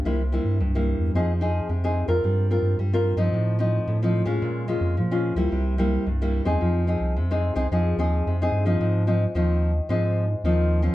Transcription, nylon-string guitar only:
\new Staff \with { instrumentName = "Nylon-string guitar" } { \time 4/4 \key f \minor \tempo 4 = 110 << { <g bes e'>16 r16 <g bes e'>8 r16 <g bes e'>8. <c' ees' aes'>16 r16 <c' ees' aes'>8 r16 <c' ees' aes'>8 <c' f' bes'>16~ | <c' f' bes'>8 <c' f' bes'>8 r16 <c' f' bes'>8 <f c' ees'>8. <f c' ees'>8. <f c' ees'>8 <aes des' f'>16~ | <aes des' f'>8 <aes des' f'>8 r16 <aes des' f'>8 <g bes e'>8. <g bes e'>8 r16 <g bes e'>8 <c' ees' aes'>16~ | <c' ees' aes'>8 <c' ees' aes'>8 r16 <c' ees' aes'>8 <c' ees' aes'>16 <c' ees' aes'>8 <c' ees' aes'>8. <c' ees' aes'>8 <f c' ees'>16~ |
\key aes \major <f c' ees'>8 <f c' ees'>16 r16 <f c' ees'>8. r16 <f c' ees'>8. r16 <f c' ees'>8. <f c' des'>16 | } \\ { c4 g,4 f4 c4 | g4 g4 a,4 a,4 | bes,4 f4 c4 g,4 | f4 c4 f4 c4 |
aes,4 ees4 aes,4 ees4 | } >> }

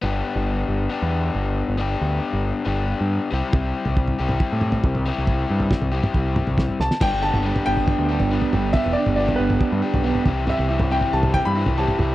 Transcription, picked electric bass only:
\new Staff \with { instrumentName = "Picked electric bass" } { \clef bass \time 4/4 \key g \major \tempo 4 = 138 g,,8 r16 g,,8. g,,8 r16 e,8. g,,8. g,,16~ | g,,8 d,8 r16 g,,8 r16 g,,8. g,8 r16 c,16 r16 | c,8 r16 c,8. c,8 r16 a,8. c,8. c,16~ | c,8 g,8 r16 c,8 r16 c,8. c,8 r16 c,16 r16 |
g,,16 g,,8 g,,8 r16 g,,8. d,8 g,,8 r16 g,,8 | r16 e,,16 r16 g,,8. g,,8 r16 g,16 r16 b,,8 r16 c,8~ | c,16 c,8 c,8 r16 c,8. g,8 c,8 r16 c,8 | }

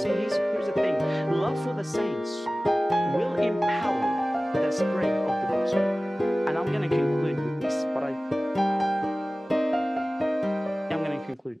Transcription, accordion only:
\new Staff \with { instrumentName = "Accordion" } { \time 4/4 \key g \phrygian \tempo 4 = 127 << { bes'1~ | bes'1 | d''1 | g''1 |
\key c \minor bes'1 | g''1 | } \\ { <aes c' g'>1 | <aes ees'>1 | <bes c''>1 | <f' b'>1 |
<bes ees' c''>1~ | <bes ees' c''>1 | } >> }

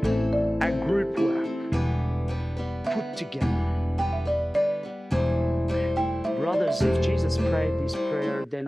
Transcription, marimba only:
\new Staff \with { instrumentName = "Marimba" } { \time 3/4 \key e \minor \tempo 4 = 106 a'8 d''4 g'8 e'4 | r2 e''4~ | e''4 g''16 e''16 d''8 d''4~ | d''4 r8 g''8 e''8 d''16 e''16 |
g'2. | }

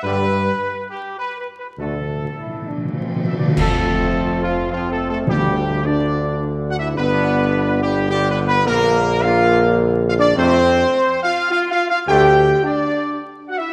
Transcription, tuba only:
\new Staff \with { instrumentName = "Tuba" } { \clef bass \time 3/4 \key d \mixolydian \tempo 4 = 105 g,4 r2 | d,4 r2 | f,2. | d,2. |
g,,2. | bes,,2. | f,4 r2 | d,4 r2 | }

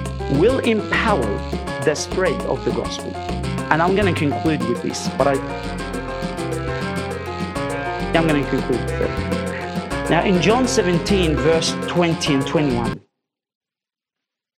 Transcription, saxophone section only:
\new Staff \with { instrumentName = "Saxophone section" } { \clef bass \time 4/4 \key c \phrygian \tempo 4 = 204 r1 | r1 | r1 | r1 |
\key f \minor c4 f4 des4 des4 | f2 e4 g4 | aes2 f4 g4 | f2 e4 e4 |
f4 e8 f8 f4 e4 | f4 aes4 e2 | f4 f4 des4 f8 r8 | }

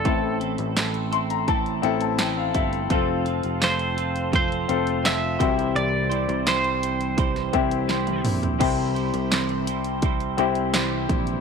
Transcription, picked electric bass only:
\new Staff \with { instrumentName = "Picked electric bass" } { \clef bass \time 4/4 \key c \mixolydian \tempo 4 = 84 a,,8. a,,4.~ a,,16 a,,4 g,,8 | f,,8. f,,4.~ f,,16 f,,4 c,8 | c,8. c,4.~ c,16 c,4 bes,,8 | c,8. c,4.~ c,16 c,4 bes,,8 | }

